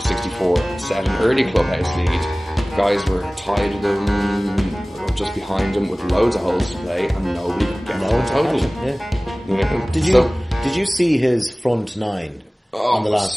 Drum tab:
CC |----------------|x---------------|----------------|----------------|
HH |xxox-xox--------|-xox-xoxxxox-xox|xxox-xoxxxox-xox|xxox-xoxxxox-xox|
CP |----x-----------|----x-------x---|----x-------x---|----x-------x---|
SD |-o--o---oo------|-o--o-------o---|-o--o-------o---|----o-------o---|
T1 |-----------o----|----------------|----------------|----------------|
T2 |------------o---|----------------|----------------|----------------|
FT |--------------oo|----------------|----------------|----------------|
BD |o---o---o---o---|o---o---o---o---|o---o---o---o---|o---o---o---o---|

CC |----------------|---x------------|
HH |xxox-xox--------|----------------|
CP |----x-----------|----------------|
SD |-o--o---oo------|o---------------|
T1 |-----------o----|----------------|
T2 |------------o---|----------------|
FT |--------------oo|----------------|
BD |o---o---o---o---|o--o------------|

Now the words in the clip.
sixty four, set an early clubhouse lead. The guys were tied with them or just behind him with loads of holes to play, and nobody could get no to one the total. catch him. Yeah. You know, Did you so- did you see his front nine Oh, on the last